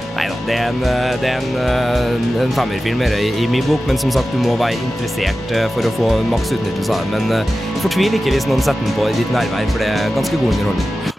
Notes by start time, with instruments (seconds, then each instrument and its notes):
Already playing: clean electric guitar C#4 E4, ambient pad A4 C#5 E5 B5
0.00 picked electric bass A1, distorted electric guitar A3 C#4, clean electric guitar B3, vibraphone C#5, ride
0.07 distorted electric guitar A3 C#4
0.15 distorted electric guitar A3 C#4
0.23 distorted electric guitar A3 C#4
0.29 picked electric bass A1, distorted electric guitar A3 C#4, clean electric guitar E4, vibraphone B4, snare, ride
0.38 distorted electric guitar A3 C#4
0.45 distorted electric guitar A3 C#4
0.53 picked electric bass A1, distorted electric guitar A3 C#4, ride
0.58 distorted electric guitar A3, clean electric guitar C#4
0.62 distorted electric guitar C#4
0.68 distorted electric guitar A3 C#4
0.76 distorted electric guitar A3 C#4
0.84 picked electric bass A1, clean electric guitar A2, distorted electric guitar A3 D#4, ambient pad G#4 B4 D#5 B5, vibraphone B4, kick, snare, ride
0.92 distorted electric guitar A3 D#4
0.99 distorted electric guitar A3 D#4
1.07 distorted electric guitar A3 D#4
1.12 picked electric bass A1, distorted electric guitar A3 D#4, clean electric guitar G#4, vibraphone C#5, ride
1.21 distorted electric guitar A3 D#4
1.29 distorted electric guitar A3 D#4
1.37 picked electric bass A1, distorted electric guitar A3 D#4, clean electric guitar D#4, snare, ride
1.44 distorted electric guitar A3 D#4
1.52 distorted electric guitar A3 D#4
1.60 distorted electric guitar A3 D#4
1.66 picked electric bass A1, distorted electric guitar A3 D#4, clean electric guitar G#4, vibraphone B4, kick, ride
1.75 distorted electric guitar A3 D#4
1.83 distorted electric guitar A3 D#4
1.91 distorted electric guitar A3 D#4
1.95 picked electric bass A1, clean electric guitar D#4, vibraphone G#4, kick, snare, ride
1.99 distorted electric guitar A3 D#4
2.05 distorted electric guitar A3 D#4
2.13 distorted electric guitar A3 D#4
2.21 picked electric bass A1, distorted electric guitar A3 D#4, clean electric guitar B3, ride
2.28 distorted electric guitar A3 D#4
2.37 distorted electric guitar A3 D#4
2.45 distorted electric guitar A3 D#4
2.50 picked electric bass A1, distorted electric guitar A3 D#4, clean electric guitar G#4, vibraphone B4, snare, ride
2.59 distorted electric guitar A3 D#4
2.68 distorted electric guitar A3 D#4
2.74 distorted electric guitar A3 D#4, vibraphone B4
2.78 picked electric bass A1, distorted electric guitar A3, clean electric guitar D#4, ride
2.83 distorted electric guitar D#4
2.90 distorted electric guitar A3 D#4
2.97 distorted electric guitar A3 D#4
3.05 picked electric bass A1, clean electric guitar A2, distorted electric guitar A3 C#4, ambient pad A4 C#5 E5, vibraphone B4, kick, snare, crash
3.13 distorted electric guitar A3 C#4
3.21 distorted electric guitar A3 C#4
3.29 distorted electric guitar A3 C#4
3.34 picked electric bass A1, distorted electric guitar A3 C#4, clean electric guitar E4, ride
3.43 distorted electric guitar A3 C#4
3.52 distorted electric guitar A3 C#4
3.59 picked electric bass A1, distorted electric guitar A3 C#4, clean electric guitar B3, vibraphone A4, snare, ride
3.67 distorted electric guitar A3 C#4
3.74 distorted electric guitar A3 C#4
3.82 distorted electric guitar A3 C#4
3.88 picked electric bass A1, distorted electric guitar A3 C#4, clean electric guitar E4, vibraphone C#5, kick, ride
3.97 distorted electric guitar A3 C#4
4.05 distorted electric guitar A3 C#4
4.13 picked electric bass A1, distorted electric guitar A3 C#4, kick, snare, ride
4.17 distorted electric guitar A3, clean electric guitar B3
4.22 distorted electric guitar C#4
4.28 distorted electric guitar A3 C#4
4.35 distorted electric guitar A3 C#4
4.43 picked electric bass A1, distorted electric guitar A3 C#4, clean electric guitar C#4, vibraphone C#5, ride
4.51 distorted electric guitar A3 C#4
4.58 distorted electric guitar A3 C#4
4.66 distorted electric guitar A3 C#4
4.71 picked electric bass A1, distorted electric guitar A3 C#4, clean electric guitar E4, vibraphone B4, snare, ride
4.82 distorted electric guitar A3 C#4
4.89 distorted electric guitar A3 C#4
4.97 picked electric bass A1, distorted electric guitar A3 C#4, clean electric guitar B3, ride
5.04 distorted electric guitar A3 C#4
5.12 distorted electric guitar A3 C#4
5.20 distorted electric guitar A3 C#4
5.26 picked electric bass A1, clean electric guitar A2, distorted electric guitar E3 G3, ambient pad G3 F#5, vibraphone B4, kick, snare, ride
5.34 distorted electric guitar E3 G3
5.43 distorted electric guitar E3 G3
5.49 distorted electric guitar E3 G3
5.54 picked electric bass A1, distorted electric guitar G3, clean electric guitar E4, vibraphone C#5, ride
5.58 distorted electric guitar E3
5.65 distorted electric guitar E3 G3
5.72 distorted electric guitar E3 G3
5.80 picked electric bass A1, distorted electric guitar E3 G3, clean electric guitar F#4, snare, ride
5.87 distorted electric guitar E3 G3
5.95 distorted electric guitar E3 G3
6.03 distorted electric guitar E3 G3
6.09 picked electric bass A1, distorted electric guitar E3 G3, clean electric guitar E4, vibraphone B4, kick, ride
6.19 distorted electric guitar E3 G3
6.25 distorted electric guitar E3 G3
6.33 distorted electric guitar E3 G3, vibraphone A4, kick, snare, ride
6.37 picked electric bass A1, clean electric guitar F#4
6.41 distorted electric guitar E3 G3
6.48 distorted electric guitar E3 G3
6.56 distorted electric guitar E3 G3
6.64 picked electric bass A1, distorted electric guitar E3 G3, clean electric guitar B3, ride
6.71 distorted electric guitar E3 G3
6.79 distorted electric guitar E3 G3
6.87 distorted electric guitar E3 G3
6.92 picked electric bass A1, distorted electric guitar E3 G3, clean electric guitar E4, vibraphone B4, snare, ride
7.02 distorted electric guitar E3 G3
7.10 distorted electric guitar E3 G3
7.17 picked electric bass A1, distorted electric guitar E3 G3, clean electric guitar F#4, vibraphone B4, ride
7.24 distorted electric guitar E3 G3
7.33 distorted electric guitar E3 G3
7.40 distorted electric guitar E3 G3
7.47 picked electric bass A1, clean electric guitar A2, distorted electric guitar A3 C#4, ambient pad A4 C#5, vibraphone B4, kick, snare, crash
7.56 distorted electric guitar A3 C#4
7.62 distorted electric guitar A3 C#4
7.70 distorted electric guitar A3 C#4
7.75 picked electric bass A1, distorted electric guitar A3 C#4, clean electric guitar E4, snare, ride
7.86 distorted electric guitar A3 C#4
7.93 distorted electric guitar A3 C#4
8.00 picked electric bass A1, distorted electric guitar A3 C#4, clean electric guitar B3, vibraphone A4, snare, ride
8.08 distorted electric guitar A3 C#4
8.16 distorted electric guitar A3 C#4
8.23 distorted electric guitar A3 C#4
8.30 picked electric bass A1, distorted electric guitar A3 C#4, clean electric guitar E4, vibraphone C#5, kick, snare, ride
8.38 distorted electric guitar A3 C#4
8.45 distorted electric guitar A3 C#4
8.54 distorted electric guitar A3 C#4
8.58 picked electric bass A1, distorted electric guitar A3 C#4, clean electric guitar B3, kick, snare, ride
8.68 distorted electric guitar A3 C#4
8.76 distorted electric guitar A3 C#4
8.84 picked electric bass A1, distorted electric guitar A3 C#4, clean electric guitar C#4, vibraphone C#5, snare, ride
8.91 distorted electric guitar A3 C#4
8.98 distorted electric guitar A3 C#4
9.06 distorted electric guitar A3 C#4
9.13 picked electric bass A1, distorted electric guitar A3 C#4, clean electric guitar E4, vibraphone B4, snare, ride
9.22 distorted electric guitar A3 C#4
9.29 distorted electric guitar A3 C#4
9.37 distorted electric guitar A3 C#4, clean electric guitar B3, snare, ride
9.41 picked electric bass A1, distorted electric guitar A3
9.46 distorted electric guitar C#4
9.52 distorted electric guitar A3 C#4
9.60 distorted electric guitar A3 C#4
9.68 picked electric bass A1, clean electric guitar A2, distorted electric guitar A3 D#4, ambient pad G#4 B4 D#5, vibraphone B4, kick, snare
9.75 distorted electric guitar A3 D#4
9.84 distorted electric guitar A3 D#4
9.92 distorted electric guitar A3 D#4, clean electric guitar B4, snare
9.96 picked electric bass A1, distorted electric guitar A3 D#4, vibraphone C#5
10.07 distorted electric guitar A3 D#4
10.15 distorted electric guitar A3 D#4
10.23 picked electric bass A1, distorted electric guitar A3 D#4, clean electric guitar B3, snare
10.29 distorted electric guitar A3 D#4
10.37 distorted electric guitar A3 D#4
10.44 distorted electric guitar A3 D#4
10.51 picked electric bass A1, distorted electric guitar A3 D#4, clean electric guitar B4, vibraphone B4, kick, snare
10.61 distorted electric guitar A3 D#4
10.68 distorted electric guitar A3 D#4
10.76 picked electric bass A1, distorted electric guitar A3 D#4, clean electric guitar B3, vibraphone G#4, kick, snare
10.83 distorted electric guitar A3 D#4
10.90 distorted electric guitar D#4
10.95 distorted electric guitar A3
10.99 distorted electric guitar A3 D#4
11.06 picked electric bass A1, distorted electric guitar D#4, clean electric guitar D#4, snare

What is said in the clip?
Nei da, det er en, eh, det er en, en femmerfilm her i, i min bok, men som sagt, du må være interessert for å få maks utnyttelse av det. Men fortvil ikke hvis noen setter den på i ditt nærvær, for det er ganske god underholdning.